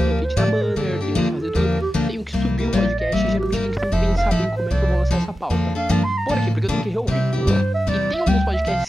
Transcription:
0.00 0.35 D2 medium
0.00 0.19 D3 medium
0.00 0.19 F3 medium
0.00 0.19 A#3 medium
0.00 0.19 D4 medium
0.00 0.19 G4 medium
0.00 0.13 C5 medium
0.12 0.26 A#4 medium
0.25 0.39 C5 medium
0.36 0.75 A2 medium
0.36 0.48 D3 medium
0.36 0.48 F3 medium
0.36 0.48 A#3 medium
0.36 0.48 D4 medium
0.36 0.48 G4 loud
0.36 0.64 D5 medium
0.62 0.79 A#4 medium
0.76 1.14 G2 medium
0.76 0.98 D3 medium
0.76 0.98 F3 medium
0.76 0.98 A#3 medium
0.76 0.98 D4 medium
0.76 0.98 G4 medium
0.76 1.02 A4 medium
1.01 1.14 A#3 soft
1.01 1.15 D4 medium
1.01 1.18 D4 soft
1.01 1.15 G4 medium
1.15 1.54 F2 medium
1.15 1.27 D3 medium
1.15 1.27 F3 medium
1.15 1.27 A#3 medium
1.15 1.27 D4 medium
1.15 1.43 F4 medium
1.15 1.27 G4 medium
1.42 1.58 A4 medium
1.55 1.93 E2 medium
1.55 1.77 D3 medium
1.55 1.77 F3 medium
1.55 1.77 A#3 medium
1.55 1.77 D4 medium
1.55 1.77 G4 medium
1.55 1.81 A#4 medium
1.81 1.90 G4 medium
1.94 2.33 D2 medium
1.94 2.06 D3 medium
1.94 2.06 F3 medium
1.94 2.06 A#3 medium
1.94 2.06 D4 medium
1.94 2.06 G4 loud
2.33 2.73 C2 medium
2.33 2.55 C3 medium
2.33 2.55 G3 medium
2.33 2.56 A#3 medium
2.33 2.56 E4 medium
2.33 2.56 G4 medium
2.58 2.72 A#3 soft
2.58 2.72 E4 medium
2.58 2.72 G4 medium
2.58 2.76 A#4 medium
2.73 3.12 A#1 medium
2.73 2.85 C3 medium
2.73 2.85 G3 medium
2.73 2.85 A#3 medium
2.73 2.85 E4 medium
2.73 2.85 G4 medium
2.73 2.99 D5 medium
2.99 3.15 D#5 loud
3.12 3.51 A1 medium
3.12 3.34 C3 medium
3.12 3.34 G3 medium
3.12 3.34 A#3 medium
3.12 3.34 E4 medium
3.12 3.35 G4 medium
3.12 3.39 E5 loud
3.39 3.55 G4 medium
3.52 3.91 G1 medium
3.52 3.64 C3 medium
3.52 3.64 G3 medium
3.52 3.64 A#3 medium
3.52 3.64 E4 medium
3.52 3.64 G4 medium
3.52 3.78 A#4 medium
3.78 3.95 D5 medium
3.92 4.30 F1 medium
3.92 4.14 F3 medium
3.92 4.14 C4 medium
3.92 4.14 E4 medium
3.92 4.14 A4 medium
3.92 4.17 E5 medium
4.17 4.30 C4 soft
4.17 4.31 E4 medium
4.17 4.30 A4 medium
4.17 4.33 F5 loud
4.31 4.70 A1 medium
4.31 4.43 F3 medium
4.31 4.43 C4 medium
4.31 4.43 E4 loud
4.31 4.43 A4 medium
4.31 4.56 E5 medium
4.57 4.73 C5 medium
4.71 5.09 C2 medium
4.71 4.93 F3 medium
4.71 4.93 C4 medium
4.71 4.93 E4 medium
4.71 4.93 A4 medium
4.71 5.11 D5 medium
5.10 5.34 E2 medium
5.10 5.22 F3 medium
5.10 5.22 C4 medium
5.10 5.23 E4 medium
5.10 5.23 A4 medium
5.35 muted upright bass stroke soft
5.49 5.88 F2 medium
5.49 5.72 D3 medium
5.49 5.72 F3 medium
5.49 5.72 A#3 medium
5.49 5.72 D4 medium
5.49 5.72 A4 medium
5.75 5.88 A#3 soft
5.75 5.89 D4 medium
5.75 5.89 A4 medium
5.75 5.93 F5 medium
5.89 6.28 G2 medium
5.89 6.01 D3 medium
5.89 6.01 F3 medium
5.89 6.01 A#3 medium
5.89 6.01 D4 medium
5.89 6.01 A4 medium
5.89 6.06 A5 medium
6.04 6.20 C6 loud
6.18 6.30 A#5 medium
6.28 6.68 A2 medium
6.28 6.51 D3 medium
6.28 6.51 F3 medium
6.28 6.51 A#3 medium
6.28 6.51 D4 medium
6.28 6.51 A4 medium
6.28 6.46 A5 loud
6.68 7.07 A#2 medium
6.68 6.80 D3 medium
6.68 6.80 F3 medium
6.68 6.80 A#3 medium
6.68 6.81 D4 medium
6.68 6.80 A4 loud
7.07 7.29 C3 medium
7.07 7.46 C3 medium
7.07 7.30 G3 medium
7.07 7.30 C4 medium
7.07 7.30 E4 medium
7.07 7.30 G4 medium
7.07 7.33 E5 medium
7.33 7.47 C4 medium
7.33 7.47 E4 medium
7.33 7.47 G4 medium
7.33 7.52 G4 medium
7.47 7.86 G2 loud
7.47 7.59 C3 medium
7.47 7.59 G3 medium
7.47 7.59 C4 medium
7.47 7.59 E4 medium
7.47 7.59 G4 loud
7.47 7.74 C5 medium
7.75 7.91 E5 loud
7.87 8.10 E2 medium
7.87 8.09 C3 medium
7.87 8.09 G3 medium
7.87 8.09 C4 medium
7.87 8.09 E4 medium
7.87 8.09 G4 medium
7.87 8.15 D5 medium
8.12 8.30 E5 loud
8.12 muted upright bass stroke soft
8.26 8.65 D2 medium
8.26 8.38 C3 medium
8.26 8.38 G3 medium
8.26 8.38 C4 medium
8.26 8.39 E4 medium
8.26 8.39 G4 loud
8.26 8.53 G5 loud
8.54 8.70 E5 loud
8.66 8.85 C2 medium
8.66 8.85 F3 medium
8.66 8.85 C4 medium
8.66 8.85 F4 medium
8.66 8.85 A4 medium
8.66 8.85 F5 loud

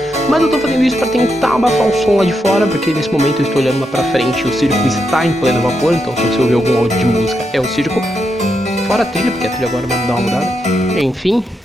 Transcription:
0.00 0.14 D3 soft
0.13 0.39 C#3 medium
0.13 0.50 E4 medium
0.13 0.50 A4 medium
0.13 0.47 C#5 medium
0.39 0.67 A3 soft
0.53 0.85 B4 medium
0.66 0.93 E3 soft
0.91 1.18 A3 soft
0.91 0.98 A4 medium
0.98 1.05 G4 medium
1.04 1.29 A4 medium
1.18 1.44 E3 soft
1.29 1.62 G4 medium
1.42 1.67 A3 soft
1.67 1.92 D3 medium
1.67 1.92 A3 medium
1.67 2.41 D4 medium
1.67 2.44 F#4 medium
1.93 2.18 A3 soft
2.19 2.37 A3 soft
2.45 2.69 A2 soft
2.45 2.69 C#4 medium
2.45 2.80 E4 medium
2.45 2.77 A4 medium
2.71 2.96 C#4 soft
2.82 3.14 B4 medium
2.95 3.21 A3 soft
3.19 3.54 C#4 medium
3.19 3.54 E4 medium
3.19 3.51 A4 medium
3.44 3.70 A3 soft
3.56 3.94 G4 medium
3.70 3.96 C#4 soft
3.95 4.22 E3 soft
3.95 4.33 F#4 medium
4.20 4.47 C#4 soft
4.33 4.71 E4 medium
4.46 4.71 A3 soft
4.71 4.95 G#2 medium
4.71 4.95 B3 medium
4.71 5.06 E4 medium
4.71 5.08 G#4 medium
4.96 5.22 B3 soft
5.08 5.45 F#4 medium
5.20 5.46 E3 soft
5.44 5.79 G#3 medium
5.44 5.79 B3 medium
5.44 5.81 E4 medium
5.69 5.94 E3 soft
5.80 6.17 D4 medium
5.92 6.17 B3 soft
6.16 6.41 A2 medium
6.16 6.39 A3 medium
6.16 6.65 C#4 medium
6.16 6.79 E4 medium
6.40 6.64 A3 soft
6.65 6.83 A3 soft
6.65 6.84 C#4 soft
6.90 7.14 F#2 medium
6.90 7.25 A4 medium
6.90 7.22 E5 loud
7.15 7.41 A3 medium
7.27 7.59 F#5 medium
7.39 7.66 D4 soft
7.64 7.91 A3 soft
7.64 7.96 E5 medium
7.90 8.16 F#3 soft
8.03 8.40 D5 medium
8.15 8.40 A3 soft
8.40 8.64 G2 medium
8.40 8.77 C5 medium
8.66 8.92 G3 soft
8.77 9.15 B4 medium
8.90 9.08 B3 soft
8.90 9.08 D4 soft
9.15 9.40 E2 medium
9.15 9.51 B4 medium
9.15 9.51 E5 medium
9.15 9.53 G5 medium
9.40 9.66 B3 soft
9.52 9.84 A5 medium
9.66 9.92 E4 soft
9.90 10.17 B3 soft
9.90 10.26 B4 medium
9.90 10.26 E5 medium
9.90 10.28 G5 medium
10.17 10.42 G3 soft
10.27 10.59 F#5 medium
10.41 10.66 B3 soft
10.64 10.89 F#2 medium
10.64 11.01 E5 loud
10.89 11.01 A3 soft

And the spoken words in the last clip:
Mas eu tô fazendo isso para tentar abafar o som lá de fora, porque nesse momento eu estou olhando lá para frente, o circo está em pleno vapor, então se você ouvir algum áudio de música é o circo. Fora a trilha, porque a trilha agora vai mudar uma mudada. Enfim,